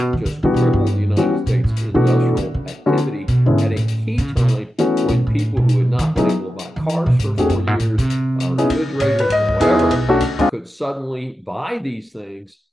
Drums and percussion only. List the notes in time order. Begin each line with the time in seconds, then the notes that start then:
0.26 closed hi-hat
0.56 closed hi-hat
0.86 closed hi-hat
1.16 closed hi-hat
1.47 closed hi-hat
1.76 closed hi-hat
2.07 closed hi-hat
2.37 closed hi-hat
2.67 closed hi-hat
2.97 closed hi-hat
3.28 closed hi-hat
3.58 closed hi-hat
3.77 closed hi-hat
3.88 closed hi-hat
4.18 closed hi-hat
4.37 closed hi-hat
4.48 closed hi-hat
4.78 closed hi-hat
4.97 closed hi-hat
5.08 closed hi-hat
5.39 closed hi-hat
5.69 closed hi-hat
5.99 closed hi-hat
6.17 closed hi-hat
6.29 closed hi-hat
6.59 closed hi-hat
6.89 closed hi-hat
7.19 closed hi-hat
7.38 closed hi-hat
7.49 closed hi-hat
7.79 closed hi-hat
7.98 closed hi-hat
8.10 closed hi-hat
8.40 closed hi-hat
8.58 closed hi-hat
8.70 kick, ride
9.00 kick, hi-hat pedal, ride
9.18 ride
9.30 kick, ride
9.49 kick
9.60 kick, hi-hat pedal, ride
9.79 ride
9.90 kick, ride
10.20 kick, hi-hat pedal, ride
10.39 kick, ride